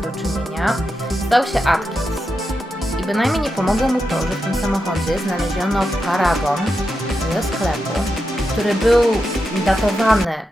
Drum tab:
HH |xxoxxxoxxxoxxxox|xxoxxxoxxxoxxxox|xxoxxxoxxxoxxxox|xxoxxxoxxxoxxxox|
SH |----------------|----------------|xx-xxx-xxx-xxx-x|xx-xxx-xxx-xxx-x|
SD |----------------|----------------|o--o--o-o-----o-|o-----o-o--o--o-|
BD |o---o---o---o---|o-o-o---o---o---|o---o---o---o---|o---o---o---o---|

HH |xxoxxxoxxxoxxxox|xxoxxxo-xxoxxxo-|
SH |xx-xxx-xxx-xxx-x|xx-xxx-xxx-xxx-x|
SD |o-o-o-o-o-o-o-o-|oooooooooooooooo|
BD |o---o---o---o---|o-o-o---o---o---|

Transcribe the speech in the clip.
do czynienia, stał się Atkins. I bynajmniej nie pomogło mu to, że w tym samochodzie znaleziono paragon ze sklepu, który był datowany